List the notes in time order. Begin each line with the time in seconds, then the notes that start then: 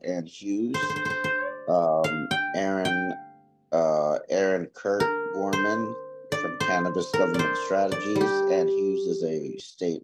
Already playing: G5
0.74 C5
0.82 C5
0.90 C5
0.96 C5
1.05 C5
1.10 C5
1.24 C5
1.47 D5
2.04 F5
2.31 G5
2.85 G5
3.17 F5
5.00 A#4
5.53 C5
6.32 D5
6.60 C5
7.13 A#4
7.34 D5
7.39 C5
7.92 D5
8.15 G3
8.21 G4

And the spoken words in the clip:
Anne Hughes, um, Aaron, uh, Aaron Kurt Gorman from Cannabis Government Strategies. Anne Hughes is a state